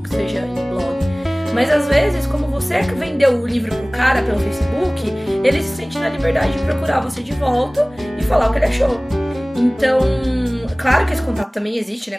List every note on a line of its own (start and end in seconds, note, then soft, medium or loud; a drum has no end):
0.10 0.74 B1 medium
0.10 0.37 A3 medium
0.10 0.99 B3 soft
0.10 0.40 D4 medium
0.10 0.40 A4 medium
0.10 0.41 C#5 medium
0.10 kick medium
0.10 cross-stick medium
0.10 snare soft
0.10 shaker medium
0.34 0.81 B3 medium
0.34 snare soft
0.34 shaker soft
0.55 0.69 D4 medium
0.55 0.69 A4 soft
0.55 0.69 C#5 medium
0.55 snare soft
0.55 shaker medium
0.78 0.99 F#2 medium
0.78 1.24 C#4 loud
0.78 1.42 A4 medium
0.78 1.42 C#5 medium
0.78 kick soft
0.78 cross-stick medium
0.78 snare soft
0.78 shaker soft
1.00 1.11 F#2 medium
1.00 1.88 F#3 soft
1.00 kick medium
1.00 snare soft
1.00 shaker medium
1.23 1.87 F#2 medium
1.23 1.72 E4 loud
1.23 snare soft
1.23 shaker soft
1.45 1.87 D4 medium
1.45 1.87 A4 medium
1.45 1.87 C#5 medium
1.45 cross-stick medium
1.45 snare soft
1.45 shaker medium
1.68 2.13 D4 loud
1.68 kick soft
1.68 snare soft
1.68 shaker soft
1.91 2.54 B1 loud
1.91 2.79 B3 soft
1.91 2.51 A4 medium
1.91 2.52 C#5 medium
1.91 kick medium
1.91 cross-stick medium
1.91 snare soft
1.91 shaker medium
2.13 2.59 C#4 medium
2.13 snare soft
2.13 shaker soft
2.36 snare soft
2.36 shaker medium
2.58 2.79 F#2 medium
2.58 3.25 F#3 medium
2.58 kick soft
2.58 snare soft
2.58 shaker soft
2.80 2.91 F#2 medium
2.80 3.68 F#3 medium
2.80 3.67 D4 soft
2.80 3.67 A4 soft
2.80 3.67 C#5 medium
2.80 kick medium
2.80 cross-stick medium
2.80 snare soft
2.80 shaker medium
3.03 3.66 F#2 medium
3.03 snare soft
3.03 shaker soft
3.25 snare soft
3.25 shaker medium
3.48 kick soft
3.48 snare soft
3.48 shaker soft
3.70 4.34 C#2 medium
3.70 4.58 C#3 soft
3.70 4.12 A3 soft
3.70 3.81 A3 medium
3.70 4.12 E4 soft
3.70 4.12 G4 medium
3.70 kick medium
3.70 cross-stick medium
3.70 snare soft
3.70 shaker medium
3.93 4.37 B3 medium
3.93 snare soft
3.93 shaker soft
4.15 4.34 A3 medium
4.15 4.34 E4 medium
4.15 4.34 G4 medium
4.15 snare soft
4.15 shaker medium
4.35 4.59 E2 medium
4.35 5.01 A3 medium
4.35 5.04 C#4 loud
4.35 5.01 E4 medium
4.35 5.01 G4 medium
4.35 kick soft
4.35 cross-stick medium
4.35 snare soft
4.35 shaker soft
4.60 4.71 E2 medium
4.60 5.48 C#3 medium
4.60 kick soft
4.60 snare soft
4.60 shaker medium
4.83 5.47 E2 medium
4.83 snare soft
4.83 shaker soft
5.03 5.29 A3 medium
5.03 5.24 A3 medium
5.03 5.25 E4 medium
5.03 5.25 G4 medium
5.03 cross-stick medium
5.03 snare soft
5.03 shaker medium
5.26 5.72 G3 medium
5.26 6.13 B3 soft
5.26 6.14 D4 medium
5.26 6.14 G4 medium
5.26 kick soft
5.26 snare soft
5.26 shaker soft
5.49 6.14 E2 loud
5.49 6.38 E3 medium
5.49 kick medium
5.49 cross-stick medium
5.49 snare soft
5.49 shaker medium
5.73 snare soft
5.73 shaker soft
5.95 6.18 D4 loud
5.95 snare soft
5.95 shaker medium
6.16 6.39 B1 medium
6.16 7.07 C#4 loud
6.16 kick soft
6.16 snare soft
6.16 shaker soft
6.40 6.51 A1 medium
6.40 7.28 A2 soft
6.40 7.27 G3 soft
6.40 7.27 C#4 soft
6.40 7.27 F#4 soft
6.40 kick medium
6.40 snare soft
6.40 shaker medium
6.56 snare soft
6.62 7.26 E2 medium
6.62 shaker soft
6.71 high tom medium
6.85 mid tom soft
6.85 shaker medium
7.01 mid tom medium
7.08 shaker soft
7.16 floor tom medium
7.30 8.16 D2 medium
7.30 8.18 D3 soft
7.30 7.75 A3 soft
7.30 7.75 B3 medium
7.30 7.75 F#4 medium
7.30 kick medium
7.30 cross-stick medium
7.30 snare soft
7.30 shaker medium
7.53 snare soft
7.53 shaker soft
7.75 7.97 B3 medium
7.75 snare soft
7.75 shaker medium
7.98 8.22 G#3 medium
7.98 8.62 A3 medium
7.98 8.62 B3 medium
7.98 8.62 F#4 medium
7.98 kick soft
7.98 cross-stick medium
7.98 snare soft
7.98 shaker soft
8.20 8.41 A1 medium
8.20 9.08 A2 soft
8.20 8.42 A3 medium
8.20 kick medium
8.20 snare soft
8.20 shaker medium
8.43 8.85 A1 medium
8.43 8.67 A#3 medium
8.43 snare soft
8.43 shaker soft
8.65 9.07 A3 soft
8.65 8.90 B3 medium
8.65 9.07 B3 soft
8.65 9.07 F#4 medium
8.65 cross-stick medium
8.65 snare soft
8.65 shaker medium
8.87 9.09 D2 medium
8.87 9.13 C#4 medium
8.87 kick soft
8.87 snare soft
8.87 shaker soft
9.09 9.96 E2 medium
9.09 9.99 E3 soft
9.09 9.40 A3 soft
9.09 9.33 D4 medium
9.09 9.40 D4 soft
9.09 9.40 G4 medium
9.09 kick medium
9.09 cross-stick medium
9.09 snare soft
9.09 shaker medium
9.33 9.58 C#4 medium
9.33 snare soft
9.33 shaker soft
9.55 9.84 A3 medium
9.55 9.78 B3 medium
9.55 9.84 D4 medium
9.55 9.84 G4 medium
9.55 snare soft
9.55 shaker medium
9.78 9.99 A3 medium
9.78 kick soft
9.78 snare soft
9.78 shaker soft
9.99 10.21 B1 medium
9.99 10.88 B2 medium
9.99 10.15 G3 medium
9.99 10.87 A3 soft
9.99 10.86 D4 soft
9.99 10.87 G4 medium
9.99 kick medium
9.99 cross-stick soft
9.99 snare soft
9.99 shaker medium
10.22 10.64 B1 medium
10.22 snare soft
10.22 shaker soft
10.46 snare soft
10.46 shaker medium
10.67 10.89 E2 medium
10.67 kick soft
10.67 snare soft
10.67 shaker soft
10.90 11.43 D2 medium
10.90 11.43 D3 medium
10.90 11.20 A3 medium
10.90 11.20 B3 medium
10.90 11.20 F#4 medium
10.90 11.13 F#4 medium
10.90 kick medium
10.90 cross-stick medium
10.90 snare soft
10.90 shaker medium
11.13 11.39 E4 medium
11.13 snare soft
11.13 shaker soft
11.35 11.43 A3 medium
11.35 11.43 B3 medium
11.35 11.43 D4 medium
11.35 11.43 F#4 medium
11.35 snare soft
11.35 shaker medium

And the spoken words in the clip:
que seja em blog. Mas às vezes, como você vendeu o livro pro cara pelo Facebook, ele se sente na liberdade de procurar você de volta e falar o que ele achou. Então, claro que esse contato também existe, né?